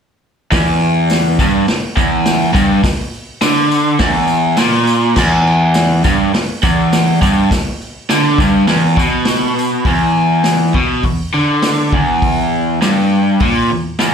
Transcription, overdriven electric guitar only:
0, 0, Header, 1, 3, 480
1, 0, Start_track
1, 0, Key_signature, 1, "minor"
1, 0, Tempo, 582524
1, 432, Time_signature, 4, 2, 24, 8
1, 6674, Tempo, 591133
1, 11572, End_track
2, 0, Start_track
2, 0, Title_t, "Overdriven electric guitar"
2, 0, Program_c, 0, 29
2, 423, Note_on_c, 0, 40, 110
2, 1137, Note_off_c, 0, 40, 0
2, 1152, Note_on_c, 0, 43, 96
2, 1382, Note_off_c, 0, 43, 0
2, 1620, Note_on_c, 0, 40, 98
2, 2085, Note_off_c, 0, 40, 0
2, 2089, Note_on_c, 0, 43, 104
2, 2329, Note_off_c, 0, 43, 0
2, 2817, Note_on_c, 0, 50, 116
2, 3290, Note_on_c, 0, 40, 105
2, 3292, Note_off_c, 0, 50, 0
2, 3769, Note_off_c, 0, 40, 0
2, 3772, Note_on_c, 0, 46, 113
2, 4250, Note_off_c, 0, 46, 0
2, 4267, Note_on_c, 0, 40, 118
2, 4978, Note_off_c, 0, 40, 0
2, 4981, Note_on_c, 0, 43, 108
2, 5216, Note_off_c, 0, 43, 0
2, 5468, Note_on_c, 0, 40, 103
2, 5942, Note_off_c, 0, 40, 0
2, 5947, Note_on_c, 0, 43, 102
2, 6181, Note_off_c, 0, 43, 0
2, 6681, Note_on_c, 0, 50, 103
2, 6908, Note_off_c, 0, 50, 0
2, 6915, Note_on_c, 0, 43, 103
2, 7141, Note_off_c, 0, 43, 0
2, 7144, Note_on_c, 0, 40, 109
2, 7378, Note_off_c, 0, 40, 0
2, 7382, Note_on_c, 0, 47, 99
2, 8095, Note_off_c, 0, 47, 0
2, 8102, Note_on_c, 0, 40, 115
2, 8816, Note_off_c, 0, 40, 0
2, 8821, Note_on_c, 0, 47, 93
2, 9056, Note_off_c, 0, 47, 0
2, 9068, Note_on_c, 0, 40, 64
2, 9259, Note_off_c, 0, 40, 0
2, 9304, Note_on_c, 0, 50, 99
2, 9778, Note_off_c, 0, 50, 0
2, 9787, Note_on_c, 0, 40, 93
2, 10501, Note_off_c, 0, 40, 0
2, 10506, Note_on_c, 0, 43, 106
2, 10981, Note_off_c, 0, 43, 0
2, 10989, Note_on_c, 0, 46, 106
2, 11223, Note_off_c, 0, 46, 0
2, 11225, Note_on_c, 0, 40, 76
2, 11420, Note_off_c, 0, 40, 0
2, 11465, Note_on_c, 0, 40, 104
2, 11572, Note_off_c, 0, 40, 0
2, 11572, End_track
3, 0, Start_track
3, 0, Title_t, "Muted overdriven electric guitar strokes"
3, 1388, Note_on_c, 9, 29, 58
3, 1470, Note_off_c, 9, 29, 0
3, 2337, Note_on_c, 9, 29, 61
3, 2419, Note_off_c, 9, 29, 0
3, 5226, Note_on_c, 9, 29, 57
3, 5309, Note_off_c, 9, 29, 0
3, 6200, Note_on_c, 9, 29, 62
3, 6282, Note_off_c, 9, 29, 0
3, 11572, End_track
0, 0, End_of_file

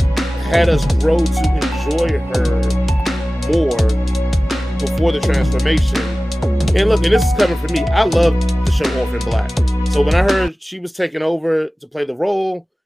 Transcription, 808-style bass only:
0, 0, Header, 1, 2, 480
1, 0, Start_track
1, 0, Tempo, 361446
1, 1190, Time_signature, 4, 2, 24, 8
1, 13917, End_track
2, 0, Start_track
2, 0, Title_t, "808-style bass"
2, 0, Program_c, 0, 38
2, 0, Note_on_c, 0, 30, 91
2, 134, Note_on_c, 0, 35, 85
2, 154, Note_off_c, 0, 30, 0
2, 707, Note_off_c, 0, 35, 0
2, 715, Note_on_c, 0, 37, 100
2, 953, Note_on_c, 0, 30, 99
2, 973, Note_off_c, 0, 37, 0
2, 1176, Note_off_c, 0, 30, 0
2, 1191, Note_on_c, 0, 35, 103
2, 1912, Note_on_c, 0, 30, 91
2, 1931, Note_off_c, 0, 35, 0
2, 2057, Note_on_c, 0, 35, 85
2, 2077, Note_off_c, 0, 30, 0
2, 2996, Note_off_c, 0, 35, 0
2, 3111, Note_on_c, 0, 35, 102
2, 3831, Note_on_c, 0, 30, 91
2, 3851, Note_off_c, 0, 35, 0
2, 3975, Note_on_c, 0, 35, 82
2, 3995, Note_off_c, 0, 30, 0
2, 4916, Note_off_c, 0, 35, 0
2, 5028, Note_on_c, 0, 35, 103
2, 5751, Note_on_c, 0, 30, 93
2, 5770, Note_off_c, 0, 35, 0
2, 5899, Note_on_c, 0, 35, 85
2, 5919, Note_off_c, 0, 30, 0
2, 6837, Note_off_c, 0, 35, 0
2, 6946, Note_on_c, 0, 35, 100
2, 7666, Note_on_c, 0, 30, 93
2, 7686, Note_off_c, 0, 35, 0
2, 7810, Note_on_c, 0, 35, 84
2, 7830, Note_off_c, 0, 30, 0
2, 8523, Note_off_c, 0, 35, 0
2, 8531, Note_on_c, 0, 37, 94
2, 8857, Note_off_c, 0, 37, 0
2, 8871, Note_on_c, 0, 35, 98
2, 9590, Note_on_c, 0, 30, 89
2, 9610, Note_off_c, 0, 35, 0
2, 9730, Note_on_c, 0, 35, 81
2, 9750, Note_off_c, 0, 30, 0
2, 10673, Note_off_c, 0, 35, 0
2, 10794, Note_on_c, 0, 35, 100
2, 11511, Note_on_c, 0, 30, 91
2, 11531, Note_off_c, 0, 35, 0
2, 11651, Note_on_c, 0, 35, 83
2, 11671, Note_off_c, 0, 30, 0
2, 12593, Note_off_c, 0, 35, 0
2, 12709, Note_on_c, 0, 35, 101
2, 13433, Note_on_c, 0, 30, 92
2, 13453, Note_off_c, 0, 35, 0
2, 13576, Note_on_c, 0, 35, 83
2, 13596, Note_off_c, 0, 30, 0
2, 13917, Note_off_c, 0, 35, 0
2, 13917, End_track
0, 0, End_of_file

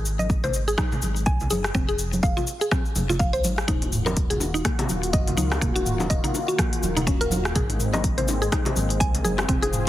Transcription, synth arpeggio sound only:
0, 0, Header, 1, 2, 480
1, 0, Start_track
1, 0, Tempo, 483871
1, 1735, Time_signature, 4, 2, 24, 8
1, 9806, End_track
2, 0, Start_track
2, 0, Title_t, "Synth arpeggio sound"
2, 0, Program_c, 0, 84
2, 192, Note_on_c, 0, 75, 72
2, 284, Note_off_c, 0, 75, 0
2, 434, Note_on_c, 0, 72, 73
2, 525, Note_off_c, 0, 72, 0
2, 672, Note_on_c, 0, 68, 73
2, 727, Note_off_c, 0, 68, 0
2, 771, Note_on_c, 0, 63, 99
2, 847, Note_off_c, 0, 63, 0
2, 1251, Note_on_c, 0, 80, 99
2, 1377, Note_off_c, 0, 80, 0
2, 1493, Note_on_c, 0, 68, 74
2, 1618, Note_off_c, 0, 68, 0
2, 1732, Note_on_c, 0, 60, 102
2, 1808, Note_off_c, 0, 60, 0
2, 1871, Note_on_c, 0, 68, 96
2, 1969, Note_off_c, 0, 68, 0
2, 2211, Note_on_c, 0, 77, 95
2, 2337, Note_off_c, 0, 77, 0
2, 2350, Note_on_c, 0, 65, 75
2, 2406, Note_off_c, 0, 65, 0
2, 2591, Note_on_c, 0, 68, 72
2, 2684, Note_off_c, 0, 68, 0
2, 2692, Note_on_c, 0, 60, 100
2, 2768, Note_off_c, 0, 60, 0
2, 3070, Note_on_c, 0, 65, 74
2, 3126, Note_off_c, 0, 65, 0
2, 3169, Note_on_c, 0, 77, 100
2, 3296, Note_off_c, 0, 77, 0
2, 3306, Note_on_c, 0, 72, 96
2, 3401, Note_off_c, 0, 72, 0
2, 3650, Note_on_c, 0, 63, 101
2, 3727, Note_off_c, 0, 63, 0
2, 4027, Note_on_c, 0, 70, 74
2, 4121, Note_off_c, 0, 70, 0
2, 4267, Note_on_c, 0, 68, 74
2, 4362, Note_off_c, 0, 68, 0
2, 4506, Note_on_c, 0, 63, 72
2, 4564, Note_off_c, 0, 63, 0
2, 4612, Note_on_c, 0, 58, 99
2, 4688, Note_off_c, 0, 58, 0
2, 5091, Note_on_c, 0, 75, 102
2, 5217, Note_off_c, 0, 75, 0
2, 5331, Note_on_c, 0, 63, 72
2, 5457, Note_off_c, 0, 63, 0
2, 5569, Note_on_c, 0, 58, 103
2, 5647, Note_off_c, 0, 58, 0
2, 5709, Note_on_c, 0, 66, 95
2, 5808, Note_off_c, 0, 66, 0
2, 6051, Note_on_c, 0, 75, 98
2, 6177, Note_off_c, 0, 75, 0
2, 6188, Note_on_c, 0, 63, 77
2, 6246, Note_off_c, 0, 63, 0
2, 6430, Note_on_c, 0, 66, 73
2, 6523, Note_off_c, 0, 66, 0
2, 6532, Note_on_c, 0, 58, 100
2, 6608, Note_off_c, 0, 58, 0
2, 6910, Note_on_c, 0, 63, 76
2, 6966, Note_off_c, 0, 63, 0
2, 7012, Note_on_c, 0, 61, 79
2, 7138, Note_off_c, 0, 61, 0
2, 7151, Note_on_c, 0, 70, 100
2, 7243, Note_off_c, 0, 70, 0
2, 7497, Note_on_c, 0, 68, 104
2, 7570, Note_off_c, 0, 68, 0
2, 7872, Note_on_c, 0, 75, 75
2, 7964, Note_off_c, 0, 75, 0
2, 8112, Note_on_c, 0, 72, 76
2, 8204, Note_off_c, 0, 72, 0
2, 8350, Note_on_c, 0, 68, 76
2, 8407, Note_off_c, 0, 68, 0
2, 8454, Note_on_c, 0, 63, 99
2, 8529, Note_off_c, 0, 63, 0
2, 8930, Note_on_c, 0, 80, 99
2, 9057, Note_off_c, 0, 80, 0
2, 9171, Note_on_c, 0, 68, 74
2, 9297, Note_off_c, 0, 68, 0
2, 9410, Note_on_c, 0, 60, 102
2, 9487, Note_off_c, 0, 60, 0
2, 9548, Note_on_c, 0, 68, 101
2, 9647, Note_off_c, 0, 68, 0
2, 9806, End_track
0, 0, End_of_file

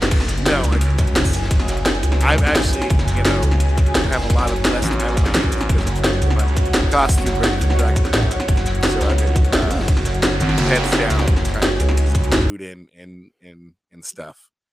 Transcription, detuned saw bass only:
0, 0, Header, 1, 2, 480
1, 0, Start_track
1, 0, Key_signature, 3, "minor"
1, 0, Tempo, 348837
1, 155, Time_signature, 4, 2, 24, 8
1, 17200, End_track
2, 0, Start_track
2, 0, Title_t, "Detuned saw bass"
2, 0, Program_c, 0, 39
2, 156, Note_on_c, 0, 30, 97
2, 856, Note_off_c, 0, 30, 0
2, 876, Note_on_c, 0, 37, 104
2, 1576, Note_off_c, 0, 37, 0
2, 1596, Note_on_c, 0, 30, 100
2, 2297, Note_off_c, 0, 30, 0
2, 2316, Note_on_c, 0, 30, 98
2, 2776, Note_off_c, 0, 30, 0
2, 2796, Note_on_c, 0, 37, 99
2, 3257, Note_off_c, 0, 37, 0
2, 3516, Note_on_c, 0, 33, 98
2, 3736, Note_off_c, 0, 33, 0
2, 3996, Note_on_c, 0, 30, 97
2, 4697, Note_off_c, 0, 30, 0
2, 4716, Note_on_c, 0, 37, 98
2, 5416, Note_off_c, 0, 37, 0
2, 5435, Note_on_c, 0, 30, 97
2, 6136, Note_off_c, 0, 30, 0
2, 6155, Note_on_c, 0, 30, 97
2, 6616, Note_off_c, 0, 30, 0
2, 7835, Note_on_c, 0, 30, 101
2, 8536, Note_off_c, 0, 30, 0
2, 8555, Note_on_c, 0, 37, 96
2, 9256, Note_off_c, 0, 37, 0
2, 9275, Note_on_c, 0, 30, 101
2, 9976, Note_off_c, 0, 30, 0
2, 9995, Note_on_c, 0, 30, 96
2, 10456, Note_off_c, 0, 30, 0
2, 10475, Note_on_c, 0, 37, 93
2, 10936, Note_off_c, 0, 37, 0
2, 11195, Note_on_c, 0, 33, 94
2, 11416, Note_off_c, 0, 33, 0
2, 11676, Note_on_c, 0, 30, 100
2, 12376, Note_off_c, 0, 30, 0
2, 12395, Note_on_c, 0, 37, 96
2, 13096, Note_off_c, 0, 37, 0
2, 13115, Note_on_c, 0, 30, 98
2, 13816, Note_off_c, 0, 30, 0
2, 13835, Note_on_c, 0, 30, 91
2, 14296, Note_off_c, 0, 30, 0
2, 15276, Note_on_c, 0, 37, 96
2, 15496, Note_off_c, 0, 37, 0
2, 15516, Note_on_c, 0, 30, 100
2, 16216, Note_off_c, 0, 30, 0
2, 16235, Note_on_c, 0, 37, 102
2, 16936, Note_off_c, 0, 37, 0
2, 16956, Note_on_c, 0, 30, 101
2, 17200, Note_off_c, 0, 30, 0
2, 17200, End_track
0, 0, End_of_file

